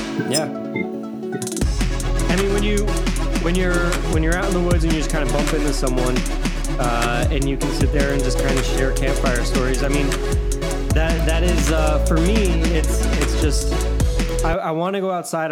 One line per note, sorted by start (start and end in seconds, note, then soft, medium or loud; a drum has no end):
0.00 1.64 A3 medium
0.00 1.63 E4 medium
0.00 1.64 F#4 medium
0.00 1.64 C#5 loud
0.00 1.63 E5 medium
0.06 0.11 C#4 loud
0.16 0.22 A4 medium
0.26 0.30 F#4 medium
0.35 0.40 C#4 medium
0.45 0.49 C#4 loud
0.55 0.61 E5 loud
0.64 0.69 C#4 loud
0.74 0.80 A4 medium
0.84 0.88 F#4 medium
0.94 0.98 C#4 medium
1.03 1.09 E5 loud
1.13 1.19 C#4 medium
1.23 1.27 F#4 loud
1.32 1.37 F#5 loud
1.42 1.48 F#4 medium
1.42 closed hi-hat medium
1.47 closed hi-hat medium
1.52 1.56 E4 loud
1.52 closed hi-hat medium
1.57 closed hi-hat medium
1.61 4.69 E1 medium
1.61 2.17 E3 medium
1.61 1.66 C#4 loud
1.61 2.17 E4 medium
1.61 2.17 F#4 medium
1.61 2.17 G#4 medium
1.61 2.17 C#5 medium
1.61 kick loud
1.61 closed hi-hat medium
1.61 crash loud
1.61 impact medium
1.71 1.77 G#4 medium
1.81 1.85 F#4 medium
1.81 snare medium
1.81 closed hi-hat medium
1.90 1.95 C#4 medium
2.00 2.04 C#4 loud
2.00 closed hi-hat medium
2.10 2.16 C#5 loud
2.19 2.46 E3 medium
2.19 2.24 C#4 loud
2.19 2.46 E4 medium
2.19 2.46 F#4 medium
2.19 2.46 G#4 medium
2.19 2.46 C#5 medium
2.19 closed hi-hat medium
2.29 2.35 G#4 medium
2.29 snare medium
2.39 2.43 F#4 medium
2.39 clap loud
2.39 closed hi-hat medium
2.48 2.58 E3 medium
2.48 2.53 C#4 medium
2.48 2.58 E4 medium
2.48 2.58 F#4 medium
2.48 2.58 G#4 medium
2.48 2.58 C#5 medium
2.58 2.62 C#4 loud
2.58 closed hi-hat medium
2.68 2.74 C#5 loud
2.77 2.82 C#4 loud
2.77 closed hi-hat medium
2.87 2.96 E3 loud
2.87 2.96 E4 medium
2.87 2.96 F#4 medium
2.87 2.93 G#4 medium
2.87 2.96 G#4 medium
2.87 2.96 C#5 loud
2.97 3.01 F#4 medium
2.97 closed hi-hat medium
3.06 3.11 C#4 medium
3.06 snare medium
3.16 3.72 E3 medium
3.16 3.20 C#4 loud
3.16 3.72 E4 medium
3.16 3.72 F#4 medium
3.16 3.72 G#4 medium
3.16 3.72 C#5 medium
3.16 closed hi-hat medium
3.26 3.32 C#5 loud
3.35 3.40 C#4 loud
3.35 snare medium
3.35 closed hi-hat medium
3.45 3.51 G#4 medium
3.55 3.59 F#4 medium
3.55 closed hi-hat medium
3.65 3.69 C#4 medium
3.74 4.01 E3 medium
3.74 3.78 C#4 loud
3.74 4.01 E4 medium
3.74 4.01 F#4 medium
3.74 4.01 G#4 medium
3.74 4.01 C#5 medium
3.74 closed hi-hat medium
3.84 3.90 C#5 loud
3.94 3.98 C#4 loud
3.94 clap loud
3.94 closed hi-hat medium
4.03 4.12 E3 medium
4.03 4.12 E4 medium
4.03 4.12 F#4 medium
4.03 4.09 G#4 medium
4.03 4.12 G#4 medium
4.03 4.12 C#5 medium
4.13 4.17 F#4 medium
4.13 kick medium
4.13 closed hi-hat medium
4.23 4.27 C#4 medium
4.32 4.36 C#4 loud
4.32 closed hi-hat medium
4.42 4.51 E3 loud
4.42 4.51 E4 medium
4.42 4.51 F#4 medium
4.42 4.51 G#4 medium
4.42 4.48 C#5 loud
4.42 4.51 C#5 loud
4.52 4.56 C#4 loud
4.52 closed hi-hat medium
4.61 4.68 G#4 medium
4.71 7.79 D1 loud
4.71 5.27 D3 medium
4.71 5.27 D4 medium
4.71 5.27 E4 medium
4.71 4.75 E4 medium
4.71 5.27 F#4 medium
4.71 5.27 C#5 medium
4.71 kick loud
4.71 closed hi-hat medium
4.81 4.85 C#4 medium
4.90 4.95 C#4 loud
4.90 snare medium
4.90 closed hi-hat medium
5.00 5.06 C#5 loud
5.10 5.14 C#4 loud
5.10 closed hi-hat medium
5.19 5.26 F#4 medium
5.29 5.56 D3 medium
5.29 5.56 D4 medium
5.29 5.33 E4 medium
5.29 5.56 E4 medium
5.29 5.56 F#4 medium
5.29 5.56 C#5 medium
5.29 closed hi-hat medium
5.39 5.43 C#4 medium
5.39 snare medium
5.48 5.53 C#4 loud
5.48 clap loud
5.48 closed hi-hat medium
5.58 5.67 D3 medium
5.58 5.67 D4 medium
5.58 5.67 E4 medium
5.58 5.67 F#4 medium
5.58 5.64 C#5 loud
5.58 5.67 C#5 medium
5.68 5.72 C#4 loud
5.68 closed hi-hat medium
5.77 5.84 F#4 medium
5.87 5.91 E4 medium
5.87 closed hi-hat medium
5.97 6.06 D3 loud
5.97 6.01 C#4 medium
5.97 6.06 D4 medium
5.97 6.06 E4 medium
5.97 6.06 F#4 loud
5.97 6.06 C#5 loud
6.06 6.11 C#4 loud
6.06 closed hi-hat medium
6.16 6.22 C#5 loud
6.16 snare medium
6.26 6.82 D3 medium
6.26 6.30 C#4 loud
6.26 6.82 D4 medium
6.26 6.82 E4 medium
6.26 6.82 F#4 medium
6.26 6.82 C#5 medium
6.26 closed hi-hat medium
6.35 6.42 F#4 medium
6.45 6.49 E4 medium
6.45 snare medium
6.45 closed hi-hat medium
6.55 6.59 C#4 medium
6.64 6.69 C#4 loud
6.64 closed hi-hat medium
6.74 6.80 C#5 loud
6.84 7.11 D3 medium
6.84 6.88 C#4 loud
6.84 7.11 D4 medium
6.84 7.11 E4 medium
6.84 7.11 F#4 medium
6.84 7.11 C#5 medium
6.84 closed hi-hat medium
6.94 7.00 F#4 medium
7.03 7.07 E4 medium
7.03 clap loud
7.03 closed hi-hat medium
7.13 7.22 D3 medium
7.13 7.17 C#4 medium
7.13 7.22 D4 medium
7.13 7.22 E4 medium
7.13 7.22 F#4 medium
7.13 7.22 C#5 medium
7.23 7.25 C#4 loud
7.23 kick medium
7.23 closed hi-hat medium
7.32 7.36 C#4 medium
7.42 7.48 E4 loud
7.42 closed hi-hat medium
7.52 7.56 C#4 medium
7.61 7.71 D3 loud
7.61 7.65 D4 medium
7.61 7.71 D4 medium
7.61 7.71 E4 medium
7.61 7.71 F#4 medium
7.61 7.71 B4 loud
7.61 closed hi-hat medium
7.71 7.75 E4 medium
7.80 10.88 E1 medium
7.80 8.36 E3 medium
7.80 7.85 C#4 loud
7.80 8.36 E4 medium
7.80 8.36 F#4 medium
7.80 8.37 G#4 medium
7.80 8.06 B4 loud
7.80 8.36 C#5 medium
7.80 kick loud
7.80 closed hi-hat medium
7.90 7.97 G#4 medium
8.00 8.04 F#4 medium
8.00 snare medium
8.00 closed hi-hat medium
8.10 8.14 C#4 medium
8.10 8.35 B4 medium
8.19 8.23 C#4 loud
8.19 closed hi-hat medium
8.29 8.35 C#5 loud
8.39 8.66 E3 medium
8.39 8.43 C#4 loud
8.39 8.66 E4 medium
8.39 8.66 F#4 medium
8.39 8.66 G#4 medium
8.39 8.64 B4 loud
8.39 8.66 C#5 medium
8.39 closed hi-hat medium
8.48 8.55 G#4 medium
8.48 snare medium
8.58 8.62 F#4 medium
8.58 clap loud
8.58 closed hi-hat medium
8.68 8.77 E3 medium
8.68 8.72 C#4 medium
8.68 8.77 E4 medium
8.68 8.77 F#4 medium
8.68 8.77 G#4 medium
8.68 8.93 G#4 loud
8.68 8.77 C#5 medium
8.77 8.82 C#4 loud
8.77 closed hi-hat medium
8.87 8.93 C#5 loud
8.97 9.01 C#4 loud
8.97 closed hi-hat medium
9.06 9.16 E3 loud
9.06 9.16 E4 loud
9.06 9.16 F#4 loud
9.06 9.13 G#4 medium
9.06 9.16 G#4 medium
9.06 9.16 C#5 loud
9.16 9.20 F#4 medium
9.16 closed hi-hat medium
9.26 9.30 C#4 medium
9.26 snare medium
9.35 9.91 E3 medium
9.35 9.40 C#4 loud
9.35 9.91 E4 medium
9.35 9.91 F#4 medium
9.35 9.91 G#4 medium
9.35 9.91 C#5 medium
9.35 closed hi-hat medium
9.45 9.51 C#5 medium
9.55 9.59 C#4 loud
9.55 snare medium
9.55 closed hi-hat medium
9.65 9.71 G#4 medium
9.74 9.78 F#4 medium
9.74 closed hi-hat medium
9.84 9.88 C#4 medium
9.84 10.09 F#4 loud
9.93 10.20 E3 medium
9.93 9.98 C#4 loud
9.93 10.20 E4 medium
9.93 10.20 F#4 medium
9.93 10.20 G#4 medium
9.93 10.20 C#5 medium
9.93 closed hi-hat medium
10.03 10.09 C#5 loud
10.13 10.17 C#4 loud
10.13 10.30 G#4 medium
10.13 clap loud
10.13 closed hi-hat medium
10.23 10.32 E3 medium
10.23 10.32 E4 medium
10.23 10.32 F#4 medium
10.23 10.29 G#4 medium
10.23 10.32 G#4 medium
10.23 10.32 C#5 medium
10.32 10.36 F#4 medium
10.32 10.83 G#4 medium
10.32 kick medium
10.32 closed hi-hat medium
10.42 10.46 C#4 medium
10.52 10.56 C#4 medium
10.52 closed hi-hat medium
10.61 10.71 E3 loud
10.61 10.71 E4 medium
10.61 10.71 F#4 medium
10.61 10.71 G#4 medium
10.61 10.68 C#5 loud
10.61 10.71 C#5 loud
10.71 10.75 C#4 loud
10.71 closed hi-hat medium
10.81 10.87 G#4 medium
10.90 13.98 A1 medium
10.90 11.46 A3 medium
10.90 11.46 E4 medium
10.90 11.46 F#4 medium
10.90 10.95 F#4 medium
10.90 11.46 B4 medium
10.90 11.46 C#5 medium
10.90 11.16 E5 medium
10.90 kick loud
10.90 closed hi-hat medium
11.00 11.04 C#4 medium
11.10 11.14 C#4 loud
11.10 snare medium
11.10 closed hi-hat medium
11.19 11.26 E5 loud
11.19 11.45 E5 loud
11.29 11.33 C#4 loud
11.29 closed hi-hat medium
11.39 11.45 A4 medium
11.48 11.75 A3 medium
11.48 11.75 E4 medium
11.48 11.53 F#4 medium
11.48 11.75 F#4 medium
11.48 11.75 B4 medium
11.48 11.75 C#5 medium
11.48 11.74 E5 medium
11.48 closed hi-hat medium
11.58 11.62 C#4 medium
11.58 snare medium
11.68 11.72 C#4 loud
11.68 clap loud
11.68 closed hi-hat medium
11.77 11.87 A3 medium
11.77 11.87 E4 medium
11.77 11.87 F#4 medium
11.77 11.87 B4 medium
11.77 11.87 C#5 medium
11.77 12.03 C#5 medium
11.77 11.84 E5 loud
11.87 11.91 C#4 loud
11.87 closed hi-hat medium
11.97 12.03 A4 medium
12.06 12.11 F#4 medium
12.06 closed hi-hat medium
12.16 12.25 A3 loud
12.16 12.20 C#4 medium
12.16 12.25 E4 medium
12.16 12.25 F#4 loud
12.16 12.25 B4 medium
12.16 12.25 C#5 loud
12.26 12.30 C#4 loud
12.26 closed hi-hat medium
12.36 12.42 E5 loud
12.36 snare medium
12.45 13.01 A3 medium
12.45 12.49 C#4 loud
12.45 13.01 E4 medium
12.45 13.01 F#4 medium
12.45 13.01 B4 medium
12.45 13.01 C#5 medium
12.45 closed hi-hat medium
12.55 12.61 A4 medium
12.65 12.69 F#4 medium
12.65 snare medium
12.65 closed hi-hat medium
12.74 12.78 C#4 medium
12.84 12.88 C#4 loud
12.84 closed hi-hat medium
12.94 13.19 A4 medium
12.94 13.00 E5 loud
13.03 13.30 A3 medium
13.03 13.07 C#4 loud
13.03 13.30 E4 medium
13.03 13.30 F#4 medium
13.03 13.30 B4 medium
13.03 13.30 C#5 medium
13.03 closed hi-hat medium
13.13 13.19 A4 medium
13.13 snare medium
13.23 13.27 F#4 medium
13.23 13.40 A4 medium
13.23 clap loud
13.23 closed hi-hat medium
13.32 13.42 A3 medium
13.32 13.36 C#4 medium
13.32 13.42 E4 medium
13.32 13.42 F#4 medium
13.32 13.42 B4 medium
13.32 13.42 C#5 medium
13.42 13.46 C#4 loud
13.42 13.92 A4 medium
13.42 kick medium
13.42 closed hi-hat medium
13.52 13.58 E5 loud
13.61 13.65 C#4 loud
13.61 closed hi-hat medium
13.71 13.80 A3 loud
13.71 13.80 E4 medium
13.71 13.80 F#4 medium
13.71 13.77 A4 medium
13.71 13.80 B4 medium
13.71 13.80 C#5 loud
13.81 13.85 F#4 medium
13.81 closed hi-hat medium
13.90 13.95 C#4 medium
14.00 14.54 E1 medium
14.00 14.54 E3 medium
14.00 14.54 E4 medium
14.00 14.54 F#4 medium
14.00 14.54 G#4 medium
14.00 14.26 B4 medium
14.00 14.54 C#5 medium
14.00 kick loud
14.00 closed hi-hat medium
14.00 crash loud
14.19 snare medium
14.19 closed hi-hat medium
14.29 14.54 B4 medium
14.39 closed hi-hat medium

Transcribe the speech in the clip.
Yeah. I mean, when you when you're when you're out in the woods and you just kind of bump into someone, uh, and you can sit there and just kind of share campfire stories. I mean, that that is uh, for me. It's it's just I, I want to go outside.